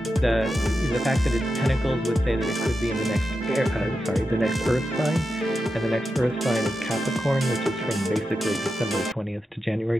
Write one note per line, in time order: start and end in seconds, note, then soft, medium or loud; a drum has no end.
0.00 9.12 C3 medium
0.00 9.12 E3 medium
0.00 9.12 G3 medium
0.00 6.12 A3 medium
0.00 6.15 E4 medium
0.00 0.17 A4 medium
0.05 0.11 A4 medium
0.05 closed hi-hat medium
0.16 0.52 C4 medium
0.16 0.52 E4 medium
0.16 0.52 G4 medium
0.16 0.52 A4 medium
0.16 kick loud
0.16 closed hi-hat soft
0.31 0.36 A3 loud
0.41 0.54 A3 medium
0.41 0.93 D5 loud
0.55 0.71 C4 medium
0.55 0.71 E4 medium
0.55 0.71 G4 medium
0.55 0.71 A4 loud
0.55 kick medium
0.55 closed hi-hat medium
0.66 0.79 A3 medium
0.66 kick loud
0.66 cross-stick loud
0.66 closed hi-hat soft
0.80 0.91 D4 medium
0.91 1.04 A3 medium
0.91 1.03 C4 medium
0.91 1.03 E4 medium
0.91 1.03 G4 medium
0.91 1.03 A4 loud
0.91 1.43 C5 loud
1.05 1.15 A3 loud
1.05 closed hi-hat medium
1.16 kick loud
1.16 closed hi-hat soft
1.30 1.36 A3 loud
1.41 1.54 A3 medium
1.41 1.77 C4 medium
1.41 1.77 E4 medium
1.41 1.77 G4 medium
1.41 1.77 A4 medium
1.41 2.16 A4 medium
1.55 closed hi-hat medium
1.66 1.79 A3 medium
1.66 kick loud
1.66 cross-stick loud
1.66 closed hi-hat soft
1.80 1.91 E3 medium
1.80 1.96 C4 medium
1.80 1.96 E4 medium
1.80 1.96 G4 medium
1.80 1.96 A4 loud
2.05 2.11 A4 medium
2.05 closed hi-hat medium
2.16 2.52 C4 medium
2.16 2.52 E4 medium
2.16 2.52 G4 medium
2.16 2.52 A4 medium
2.16 kick loud
2.16 closed hi-hat soft
2.30 2.36 A3 loud
2.41 2.54 A3 loud
2.41 2.93 D5 loud
2.55 2.71 C4 medium
2.55 2.71 E4 medium
2.55 2.71 G4 medium
2.55 2.71 A4 loud
2.55 closed hi-hat medium
2.66 2.79 A3 medium
2.66 kick loud
2.66 cross-stick loud
2.66 closed hi-hat soft
2.80 2.91 D4 medium
2.91 3.04 A3 medium
2.91 3.03 C4 loud
2.91 3.03 E4 medium
2.91 3.03 G4 medium
2.91 3.03 A4 loud
2.91 3.41 C5 loud
3.05 3.15 A3 loud
3.05 closed hi-hat medium
3.16 kick loud
3.16 closed hi-hat soft
3.30 3.36 A3 loud
3.41 3.54 A3 medium
3.41 3.77 C4 medium
3.41 3.77 E4 medium
3.41 3.77 G4 medium
3.41 3.77 A4 medium
3.41 4.13 A4 medium
3.55 closed hi-hat medium
3.66 3.79 A3 medium
3.66 kick loud
3.66 cross-stick loud
3.66 closed hi-hat soft
3.80 3.90 E3 medium
3.80 3.96 C4 medium
3.80 3.96 E4 medium
3.80 3.96 G4 medium
3.80 3.96 A4 loud
3.80 mid tom medium
4.05 4.11 A4 medium
4.05 closed hi-hat medium
4.16 4.52 C4 medium
4.16 4.52 E4 medium
4.16 4.52 G4 medium
4.16 4.52 A4 medium
4.16 kick loud
4.16 closed hi-hat soft
4.30 4.36 A3 loud
4.41 4.54 A3 loud
4.41 4.93 C5 loud
4.55 4.71 C4 medium
4.55 4.71 E4 medium
4.55 4.71 G4 medium
4.55 4.71 A4 loud
4.55 kick medium
4.55 closed hi-hat soft
4.66 4.79 A3 medium
4.66 kick loud
4.66 cross-stick loud
4.66 closed hi-hat soft
4.80 4.90 D4 medium
4.91 5.04 A3 medium
4.91 5.03 C4 medium
4.91 5.03 E4 medium
4.91 5.03 G4 medium
4.91 5.03 A4 loud
4.91 5.43 A4 loud
5.05 5.15 A3 loud
5.05 closed hi-hat soft
5.16 kick loud
5.16 closed hi-hat soft
5.30 5.36 A3 loud
5.41 5.77 C4 medium
5.41 5.77 E4 medium
5.41 5.77 G4 medium
5.41 6.16 G4 medium
5.41 5.49 A4 medium
5.41 5.77 A4 medium
5.56 closed hi-hat medium
5.66 5.74 A3 loud
5.66 kick loud
5.66 cross-stick loud
5.66 closed hi-hat soft
5.80 5.96 C4 medium
5.80 5.96 E4 medium
5.80 5.91 G4 medium
5.80 5.96 G4 medium
5.80 5.96 A4 loud
6.05 6.15 A3 medium
6.05 closed hi-hat medium
6.16 6.52 C4 medium
6.16 6.52 E4 medium
6.16 9.12 G4 medium
6.16 6.52 G4 medium
6.16 6.52 A4 medium
6.16 9.12 C5 medium
6.16 kick loud
6.16 closed hi-hat soft
6.30 6.36 A3 loud
6.41 6.54 A3 loud
6.41 6.88 D5 loud
6.41 open hi-hat medium
6.55 6.71 C4 medium
6.55 6.71 E4 medium
6.55 6.71 G4 medium
6.55 6.71 A4 loud
6.55 closed hi-hat medium
6.66 6.79 A3 medium
6.66 kick loud
6.66 cross-stick loud
6.66 closed hi-hat soft
6.80 6.91 D4 medium
6.91 7.04 A3 medium
6.91 7.03 C4 medium
6.91 7.03 E4 medium
6.91 7.03 G4 medium
6.91 7.03 A4 loud
6.91 7.44 C5 loud
6.91 open hi-hat medium
7.05 7.15 A3 loud
7.05 closed hi-hat soft
7.16 kick loud
7.16 closed hi-hat soft
7.30 7.36 A3 loud
7.41 7.54 A3 loud
7.41 7.77 C4 medium
7.41 7.77 E4 medium
7.41 7.77 G4 medium
7.41 7.77 A4 medium
7.41 8.17 A4 loud
7.41 open hi-hat medium
7.55 closed hi-hat medium
7.66 7.79 A3 medium
7.66 kick loud
7.66 cross-stick loud
7.66 closed hi-hat soft
7.80 7.91 E3 medium
7.80 7.96 C4 medium
7.80 7.96 E4 medium
7.80 7.96 G4 medium
7.80 7.96 A4 loud
7.80 mid tom medium
7.91 open hi-hat medium
8.05 8.11 A4 medium
8.05 closed hi-hat medium
8.16 8.52 C4 medium
8.16 8.52 E4 medium
8.16 8.52 G4 medium
8.16 8.52 A4 medium
8.16 kick loud
8.16 closed hi-hat soft
8.30 8.36 A3 loud
8.41 8.54 A3 loud
8.41 8.93 D5 loud
8.41 open hi-hat medium
8.55 8.71 C4 loud
8.55 8.71 E4 medium
8.55 8.71 G4 medium
8.55 8.71 A4 loud
8.55 kick medium
8.55 closed hi-hat medium
8.66 8.79 A3 medium
8.66 kick loud
8.66 cross-stick loud
8.66 closed hi-hat soft
8.81 8.91 D4 medium
8.91 9.04 A3 medium
8.91 9.03 C4 loud
8.91 9.03 E4 medium
8.91 9.03 G4 medium
8.91 9.03 A4 loud
8.91 9.12 C5 loud
8.91 open hi-hat medium
9.05 9.12 A3 loud
9.05 closed hi-hat medium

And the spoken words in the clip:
the the fact that it's pentacles would say that it could be in the next air, uh, sorry the next Earth sign, and the next Earth sign is Capricorn, which is from basically December 20th to January